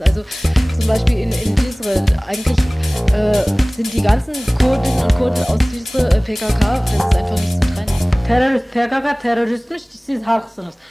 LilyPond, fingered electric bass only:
\new Staff \with { instrumentName = "Fingered electric bass" } { \clef bass \time 4/4 \key ees \mixolydian \tempo 4 = 119 ees,16 r8 ees,16 ees,8. bes,,8. r16 g,16 r8. g,16 | ees,16 r8 ees,16 ees,8. bes,,8. r16 g,16 r8. g,16 | bes,,16 r8 bes,,16 bes,,8. f,8. r16 ees,16 r8. ees,16 | bes,,16 r8 bes,,16 r8. f,8. f,8. r16 f,,16 f,16 |
bes,,8 r2. r8 | }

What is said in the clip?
Also zum Beispiel in, in Cizre, eigentlich äh, sind die ganzen Kurdinnen und Kurden aus Cizre äh, PKK, das ist einfach nicht zu trennen. Terörist, PKK teröristmiş, siz halksınız.